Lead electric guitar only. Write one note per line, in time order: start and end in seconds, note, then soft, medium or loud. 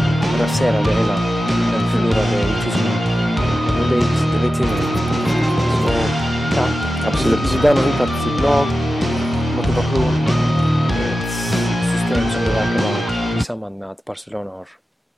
0.00 0.25 F5 loud
0.21 0.87 A#4 medium
0.84 2.11 D#5 loud
2.11 2.72 F5 loud
2.73 3.37 F5 loud
3.37 5.21 D#5 medium
5.26 5.90 C5 medium
5.87 7.14 F5 loud
7.14 8.09 D#5 loud
8.09 8.66 D5 medium
10.27 10.91 D#5 medium
10.89 12.18 G#5 loud
12.12 13.10 G5 loud
13.08 13.46 F5 loud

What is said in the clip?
rasera det hela när vi mm. förlorade mm. i Tyskland. Men hur det gick, det vet vi nu. Så ja, Absolut. Zidane har hittat sitt lag, motivation ett system som det verkar vara i samband med att Barcelona har